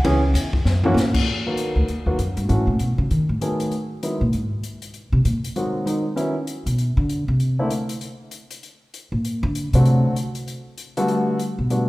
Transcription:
0.04 upright bass C#2, grand piano E3 B3 C#4 G#4, ride
0.34 upright bass E2, hi-hat pedal, ride
0.53 kick
0.65 upright bass F#2, snare
0.84 grand piano E3 A#3 C#4 F#4, floor tom
0.94 upright bass A#2, snare, hi-hat pedal
1.14 kick, crash
1.46 grand piano D#3 F#3 A#3 B3 F#4
1.57 closed hi-hat
1.75 upright bass D2
1.88 upright bass D#2, closed hi-hat
2.06 upright bass E2, grand piano D#3 F#3 A#3 B3 F#4
2.19 upright bass F#2, closed hi-hat
2.37 upright bass G2, closed hi-hat
2.49 upright bass A2, grand piano E3 F#3 A3 C#4 F#4, closed hi-hat
2.67 upright bass A#2
2.79 upright bass B2, closed hi-hat
2.98 upright bass C#3
3.11 upright bass D#3, closed hi-hat
3.29 upright bass A2
3.41 grand piano D#3 F#3 A3 B3 G#4, closed hi-hat
3.60 closed hi-hat
3.71 closed hi-hat
4.03 grand piano D#3 F#3 G#3 B3 E4, closed hi-hat
4.21 upright bass A#2
4.33 upright bass G#2, closed hi-hat
4.64 closed hi-hat
4.82 closed hi-hat
4.94 closed hi-hat
5.12 upright bass C3
5.25 upright bass A#2, closed hi-hat
5.44 closed hi-hat
5.56 grand piano D#3 F#3 G#3 C4 F#4, closed hi-hat
5.86 grand piano D#3 F#3 G#3 C4 D#4, closed hi-hat
6.16 grand piano D#3 F#3 B3 C#4 E4, closed hi-hat
6.47 closed hi-hat
6.66 upright bass B2, closed hi-hat
6.78 closed hi-hat
6.97 upright bass D3
7.09 closed hi-hat
7.28 upright bass C3
7.40 closed hi-hat
7.59 grand piano D3 A3 A#3 C4 E4
7.70 closed hi-hat
7.89 closed hi-hat
8.01 closed hi-hat
8.31 closed hi-hat
8.51 closed hi-hat
8.63 closed hi-hat
8.94 closed hi-hat
9.12 upright bass A#2
9.25 closed hi-hat
9.43 upright bass D3
9.55 closed hi-hat
9.73 upright bass C3, grand piano D3 F#3 A3 C4 F#4, closed hi-hat
9.85 closed hi-hat
10.16 closed hi-hat
10.35 closed hi-hat
10.48 closed hi-hat
10.78 closed hi-hat
10.97 grand piano D3 G3 A3 B3 F#4, closed hi-hat
11.08 closed hi-hat
11.39 closed hi-hat
11.59 upright bass B2
11.70 grand piano D3 G3 A3 B3 F#4, closed hi-hat

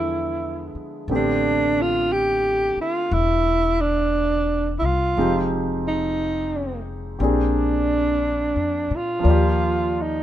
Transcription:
Already playing: upright bass E2, grand piano D3 F3 G#3 B3 E4, alto saxophone E4
0.75 muted upright bass stroke
1.08 upright bass A1, grand piano D3 A3 B3 C4 G4
1.15 alto saxophone D4
1.81 alto saxophone F4
2.12 alto saxophone G4
2.77 muted upright bass stroke
2.81 alto saxophone F4
3.11 upright bass E1, alto saxophone E4
3.81 alto saxophone D4
4.78 upright bass C2, alto saxophone E4
4.85 alto saxophone F4
5.17 upright bass F1, grand piano F3 G#3 C4 D#4 G4
5.87 alto saxophone D#4
7.19 upright bass A#1, grand piano A#3 C4 D4 G4
7.23 grand piano G#4
7.28 alto saxophone D4
8.56 upright bass F2
8.91 upright bass A#2
8.96 alto saxophone F4
9.19 grand piano F3 A#3
9.24 upright bass D#2, grand piano D5
9.29 grand piano G4
10.01 alto saxophone D#4

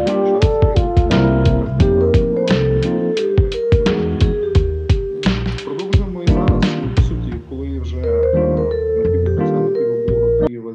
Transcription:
Already playing: vibraphone D5
0.06 tine electric piano G3 A#3 D4 F4 G4, trombone G4, closed hi-hat
0.41 trombone A4, kick, closed hi-hat
0.62 kick
0.76 trombone F4, kick, closed hi-hat
0.97 upright bass D2, kick, closed hi-hat
1.10 upright bass C2, tine electric piano G3 A#3 C4 E4 A#4, trombone E4, snare, closed hi-hat
1.45 kick, closed hi-hat
1.66 upright bass C2
1.78 upright bass F2, tine electric piano F3 A#3 C4 D#4 G4, vibraphone G4, kick, closed hi-hat
2.01 vibraphone A#4
2.14 kick, closed hi-hat
2.37 vibraphone C5
2.48 upright bass C2, vibraphone A4, snare, closed hi-hat
2.82 tine electric piano F3 A#3 C4 D#4 F4, closed hi-hat
3.17 vibraphone G4, closed hi-hat
3.38 kick
3.52 vibraphone A#4, closed hi-hat
3.72 upright bass D2, kick, closed hi-hat
3.85 upright bass E2, tine electric piano E3 G#3 B3 D#4, vibraphone G#4, snare, closed hi-hat
3.90 tine electric piano F#4
4.21 upright bass E2, vibraphone G#4, kick, closed hi-hat
4.43 vibraphone G4
4.55 upright bass D#2, kick, closed hi-hat
4.90 kick, closed hi-hat
5.23 upright bass A#1, snare, closed hi-hat
5.46 snare
5.58 closed hi-hat
5.79 closed hi-hat
5.93 kick, closed hi-hat
6.27 tine electric piano D#3 G3 A#3 D4 E4, kick, closed hi-hat
6.37 tine electric piano F4
6.48 upright bass A1, kick
6.63 snare, closed hi-hat
6.83 upright bass A#1
6.97 upright bass A#1, kick, closed hi-hat
7.32 upright bass D#2
8.04 vibraphone A#4
8.23 vibraphone C5
8.33 tine electric piano D#3 G3 A#3 D4 F4
8.57 vibraphone A#4
8.71 vibraphone A4
9.05 upright bass F2
9.26 vibraphone G4
9.37 tine electric piano D#3 G3 A#3 D4 F4
9.75 vibraphone A#4
10.08 upright bass A#1
10.40 tine electric piano F3 A#3 C4 A#4 D5, trombone D#4

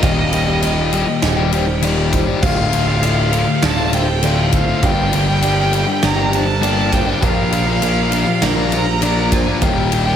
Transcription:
Already playing: clean electric guitar A#3, violin D#5
0.00 picked electric bass D#1, overdriven electric guitar D#2 A#2 D#3 G3 G4, felt piano F5, kick, ride
0.31 overdriven electric guitar A#2 D#3 G3 G4, ride
0.47 overdriven electric guitar D#3 G3 G4
0.61 overdriven electric guitar D#2 A#2 D#3 G3 G4, felt piano D#5, ride
0.91 overdriven electric guitar A#2 D#3 G3 G4, ride
1.07 muted overdriven electric guitar stroke
1.22 picked electric bass D#1, clean electric guitar G4, felt piano D#5, snare, ride
1.36 overdriven electric guitar D#3 G3 G4
1.52 overdriven electric guitar A#2 D#3 G3 G4, felt piano C5, ride
1.67 muted overdriven electric guitar stroke
1.81 overdriven electric guitar D#2 A#2 D#3 G3 G4, felt piano D5, ride
2.12 clean electric guitar G3, felt piano C5, kick, snare, ride
2.27 overdriven electric guitar D#3 G3 G4
2.42 picked electric bass D1, overdriven electric guitar D2 A2 D3 A3 F4, felt piano F5, violin F5, kick, crash
2.71 overdriven electric guitar A2 D3 A3 F4, ride
2.87 overdriven electric guitar D3 A3 F4
3.01 overdriven electric guitar D2 A2 D3 A3 F4, felt piano D5, ride
3.31 overdriven electric guitar A2 D3 A3 F4, ride
3.47 muted overdriven electric guitar stroke
3.62 picked electric bass D1, clean electric guitar F4, felt piano D5, violin A5, snare, ride
3.77 overdriven electric guitar D3 A3 F4
3.91 overdriven electric guitar A2 D3 A3 F4, felt piano C5, violin G5, ride
4.08 muted overdriven electric guitar stroke
4.23 overdriven electric guitar D2 A2 D3 A3 F4, felt piano D5, ride
4.52 clean electric guitar A3, felt piano C5, violin F5, kick, ride
4.67 overdriven electric guitar D3 A3 F4
4.82 picked electric bass G1, overdriven electric guitar G2 D3 G3 A#3 D4 G4, felt piano F5, violin G5, kick, ride
5.13 clean electric guitar D3, overdriven electric guitar G3 A#3 D4 G4, ride
5.28 overdriven electric guitar G3 A#3 D4 G4
5.42 overdriven electric guitar G2 D3 G3 A#3 D4 G4, felt piano D5, ride
5.71 overdriven electric guitar G3 A#3 D4 G4, ride
5.87 muted overdriven electric guitar stroke
6.02 picked electric bass G1, clean electric guitar G4, felt piano D5, violin A#5, snare, ride
6.16 overdriven electric guitar G3 A#3 D4 G4
6.31 overdriven electric guitar G3 A#3 D4 G4, felt piano C5, violin A5, ride
6.46 muted overdriven electric guitar stroke
6.61 overdriven electric guitar G2 D3 G3 A#3 D4 G4, felt piano D5, ride
6.93 clean electric guitar D4, felt piano C5, violin G5, kick, snare, ride
7.06 overdriven electric guitar G3 A#3 D4 G4
7.21 picked electric bass A#1, overdriven electric guitar A#2 F3 A#3 D4 F4 A#4, felt piano F5, violin F5, kick, ride
7.51 clean electric guitar F3, overdriven electric guitar A#3 D4 F4 A#4, ride
7.66 overdriven electric guitar A#3 D4 F4 A#4
7.81 overdriven electric guitar A#2 F3 A#3 D4 F4 A#4, felt piano D5, ride
8.11 overdriven electric guitar A#3 D4 F4 A#4, ride
8.27 muted overdriven electric guitar stroke
8.42 picked electric bass A#1, clean electric guitar A#4, felt piano D5, violin A#5, snare, ride
8.56 overdriven electric guitar A#3 D4 F4 A#4
8.72 overdriven electric guitar A#3 D4 F4 A#4, felt piano C5, ride
8.87 muted overdriven electric guitar stroke
9.02 overdriven electric guitar A#2 F3 A#3 D4 F4 A#4, felt piano D5, ride
9.32 clean electric guitar F4, felt piano C5, violin G#5, kick, snare, ride
9.47 overdriven electric guitar A#3 D4 F4 A#4
9.62 picked electric bass D#1, overdriven electric guitar D#2 A#2 D#3 G3 G4, felt piano F5, violin G5, kick, ride
9.91 overdriven electric guitar A#2 D#3 G3 G4, ride
10.06 overdriven electric guitar D#3 G3 G4

